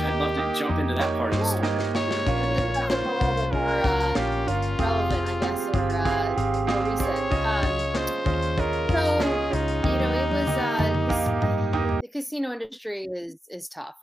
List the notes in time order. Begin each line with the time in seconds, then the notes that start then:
Already playing: D#2 D#3 A#3 D#4 G4 D#5
0.05 A#3 D#4 G4 D#5
0.37 A#3 D#4 G4 D#5
0.67 F2 A#3 D#4 G4 D#5
0.99 A#3 D#4 G4 C#5, snare
1.30 G2 A#3 D#4 G4 C5, snare
1.62 A#3 D#4 G4 D#5, snare
1.79 snare
1.95 A#3 D#4 G4 C#5 D#5, snare
2.11 snare
2.26 A#1 A#2 C#4 F4 A#4 F5, kick, closed hi-hat
2.43 closed hi-hat
2.58 C#4 F4 A#4 F5, kick, closed hi-hat
2.74 closed hi-hat
2.88 C#4 F4 A#4 C5 F5, snare, clap
3.20 C2 C#4 F4 A#4 F5, kick, closed hi-hat
3.38 closed hi-hat
3.51 C#4 F4 A#4 F5, kick, closed hi-hat
3.68 closed hi-hat
3.83 C#2 C#4 F4 A#4 F5, kick, closed hi-hat
4.01 closed hi-hat
4.15 A#1 C#4 F4 G4 A#4 F5, snare, clap
4.32 closed hi-hat
4.46 G1 C#4 F4 A#4 F5, closed hi-hat
4.63 closed hi-hat
4.79 F1 C4 G4 G#4 F5, kick, closed hi-hat
5.10 C4 G4 G#4 F5, kick, closed hi-hat
5.27 closed hi-hat
5.42 C4 G4 G#4 F5, snare, clap
5.73 G1 C4 G4 G#4 F5, kick, closed hi-hat
5.90 closed hi-hat
6.05 C4 G4 G#4 F5, kick, closed hi-hat
6.36 G#1 C4 G4 G#4 F5, closed hi-hat
6.54 closed hi-hat
6.67 C4 G4 G#4 F5, snare, clap
6.85 closed hi-hat
6.99 C4 G4 G#4 C5 C#5, kick, closed hi-hat
7.16 closed hi-hat
7.30 C#2 C#3 C#4 F4 G#4 D#5, kick, closed hi-hat
7.62 C#4 F4 G#4 D#5, kick, closed hi-hat
7.79 closed hi-hat
7.94 C#4 F4 G#4 C5 D#5, snare, clap
8.25 D#2 C#4 F4 G#4 D#5, kick, closed hi-hat
8.43 closed hi-hat
8.57 C#4 F4 G#4 A#4 D#5, kick, closed hi-hat
8.73 closed hi-hat
8.88 F2 C#4 F4 G#4 F5, kick, closed hi-hat
9.05 closed hi-hat
9.19 C#2 C#4 F4 G#4 D#5, snare, clap
9.23 G#4
9.50 C#2 C#4 D#4 F4 G#4 D#5, closed hi-hat
9.68 closed hi-hat
9.83 D#2 D#3 A#3 D#4 G4 D#5, kick, high tom
10.00 high tom
10.14 A#3 D#4 G4 D#5
10.31 high tom
10.47 A#3 D#4 G4 D#5, mid tom
10.78 F2 A#3 D#4 G4 D#5, mid tom
10.94 mid tom
11.09 A#3 D#4 G4 F5, kick
11.26 mid tom
11.41 G2 A#3 D#4 G4 D#5, mid tom
11.73 A#3 D#4 G4 D#5, floor tom
11.89 floor tom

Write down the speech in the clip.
I'd love to jump into that part of the story too. The, the stuff that's a little bit more uh, relevant, I guess, or uh, more recent. Um, So you know, it was uh, this. The casino industry is is tough.